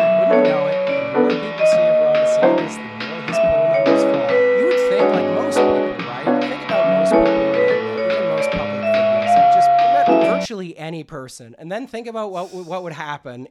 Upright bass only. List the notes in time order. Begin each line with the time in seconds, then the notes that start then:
0.02 B1
0.87 F#1
1.30 E2
1.72 D#2
2.57 D2
3.43 C#2
4.28 G#1
4.99 F#1
5.13 G#1
5.84 muted upright bass stroke
5.99 C#2
6.84 F#2
7.69 A2
8.53 G#2
9.37 C#2
10.07 F2
10.22 F#2